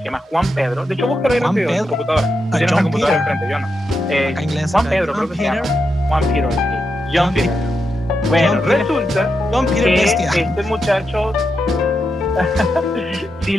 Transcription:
Already playing: upright piano D#5
0.13 muted upright bass stroke
0.42 upright bass C3, snare, hi-hat pedal
0.98 upright piano G3 C4 D4 F4
1.29 upright bass A#2, brush sweep, snare
1.93 upright piano E5
2.16 upright bass A2, upright piano E5, snare, hi-hat pedal
2.23 upright piano F5
2.75 snare
3.03 upright bass G2, brush sweep, snare
3.10 upright piano G5
3.89 upright bass F2, upright piano G3 C4 D4 F4, snare, hi-hat pedal
4.48 snare
4.77 upright bass D#2, brush sweep, snare
5.39 upright piano D#5
5.64 upright bass C#2, snare, hi-hat pedal
5.69 upright piano F5
6.21 upright piano G3 A#3 C#4 F4, snare
6.50 upright bass C2, brush sweep, snare
6.57 upright piano G5
7.35 upright bass A#1, upright piano G3 A#3 C#4 F4, snare, hi-hat pedal
8.10 upright piano C#5
8.22 upright bass G#1, upright piano F3 A#3 C4 D#4, brush sweep, snare
8.32 upright piano C5
8.44 upright piano D5
8.62 upright piano C5
8.73 upright piano A#4
8.95 upright piano D5
9.09 upright bass C2, snare, hi-hat pedal
9.17 upright piano D#5
9.40 upright piano G#4
9.62 upright piano C5
9.66 upright piano F3 A#3 C4 D#4, snare
9.83 upright piano D#5
9.95 upright bass D#2, brush sweep, snare
10.06 upright piano F5
10.82 upright bass C2, snare, hi-hat pedal
11.34 upright piano D5, snare
11.58 upright piano B4
11.67 upright bass D2, upright piano A3 C4 E4 F4, brush sweep, snare
11.79 upright piano C5
12.02 upright piano E4
12.20 upright piano A4
12.25 kick
12.42 upright piano C5
12.55 upright bass E2, snare, hi-hat pedal
12.63 upright piano B4
12.83 upright piano E4
13.13 snare
13.41 upright bass G2, brush sweep, snare

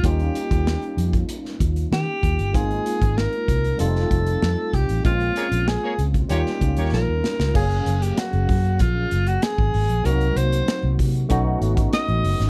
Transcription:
0.02 fingered electric bass D#2, tine electric piano G3 A#3 C#4 D#4 F4, alto saxophone G4, kick, closed hi-hat
0.19 closed hi-hat
0.35 closed hi-hat
0.51 fingered electric bass D#2, kick, closed hi-hat
0.67 snare
0.82 closed hi-hat
0.97 fingered electric bass F2, closed hi-hat
1.13 kick, closed hi-hat
1.29 closed hi-hat
1.45 snare
1.60 fingered electric bass D#2, kick, closed hi-hat
1.76 closed hi-hat
1.91 fingered electric bass D#3, alto saxophone G4, snare
2.23 fingered electric bass D#2, kick, closed hi-hat
2.39 fingered electric bass G1, closed hi-hat
2.53 fingered electric bass G#1, tine electric piano G#3 A#3 C4 D#4 F4, alto saxophone G#4, kick, closed hi-hat
2.71 closed hi-hat
2.86 closed hi-hat
3.02 fingered electric bass G#1, kick, closed hi-hat
3.17 alto saxophone A#4, snare
3.33 closed hi-hat
3.48 fingered electric bass C2, kick, closed hi-hat
3.64 closed hi-hat
3.78 fingered electric bass F1, tine electric piano G3 A3 C4 D#4 F4, alto saxophone A4, closed hi-hat
3.95 snare
4.11 fingered electric bass F1, kick, closed hi-hat
4.26 closed hi-hat
4.42 fingered electric bass F2, snare
4.73 fingered electric bass C2, alto saxophone G4, kick, closed hi-hat
4.89 fingered electric bass A1, closed hi-hat
5.04 fingered electric bass A#1, tine electric piano G#3 A#3 C4 C#4 F4, alto saxophone F4, kick, closed hi-hat
5.20 closed hi-hat
5.36 horn section A#3 G#4 C#5, closed hi-hat
5.51 fingered electric bass A#1, closed hi-hat
5.68 alto saxophone G#4, snare
5.83 horn section A#3 G#4 C#5
5.98 fingered electric bass C#2, closed hi-hat
6.14 kick, closed hi-hat
6.28 fingered electric bass D#2, tine electric piano G3 A#3 C#4 D#4 F4, horn section A#3 G4 C#5, alto saxophone G4, closed hi-hat
6.46 snare
6.61 fingered electric bass C#2, kick, closed hi-hat
6.77 fingered electric bass D#2, horn section A#3 G4 C#5, closed hi-hat
6.92 fingered electric bass A#1, alto saxophone A#4, snare
7.08 fingered electric bass D#2
7.24 snare
7.39 fingered electric bass C#2, snare
7.54 fingered electric bass F#1, tine electric piano F#3 A#3 C#4 G#4 F5, alto saxophone G#4, kick, crash
7.71 closed hi-hat
7.86 fingered electric bass F#1, closed hi-hat
8.02 alto saxophone G4, closed hi-hat
8.17 alto saxophone F#4, snare, closed hi-hat
8.33 fingered electric bass F#1, closed hi-hat
8.49 fingered electric bass F#2, kick, open hi-hat
8.65 closed hi-hat
8.79 fingered electric bass A#1, alto saxophone F4, kick, closed hi-hat
9.11 fingered electric bass F#1, closed hi-hat
9.27 alto saxophone F#4, closed hi-hat
9.42 alto saxophone G#4, snare, closed hi-hat
9.58 fingered electric bass G#1, kick
9.74 fingered electric bass G#1, open hi-hat
9.89 fingered electric bass A#1, closed hi-hat
10.04 fingered electric bass C2, tine electric piano F#3 A#3 C4 D#4 F#4, alto saxophone A#4, closed hi-hat
10.21 closed hi-hat
10.36 fingered electric bass C2, alto saxophone C5, closed hi-hat
10.52 closed hi-hat
10.68 snare, closed hi-hat
10.83 fingered electric bass C2
10.99 fingered electric bass C3, kick, open hi-hat
11.15 closed hi-hat
11.29 fingered electric bass B1, tine electric piano A3 B3 C#4 D#4 F#4, kick, closed hi-hat
11.61 fingered electric bass G#1, closed hi-hat
11.77 kick, closed hi-hat
11.93 alto saxophone D#5, snare, closed hi-hat
12.08 fingered electric bass A1, closed hi-hat
12.24 fingered electric bass F#1, open hi-hat
12.40 fingered electric bass G#1, snare, closed hi-hat

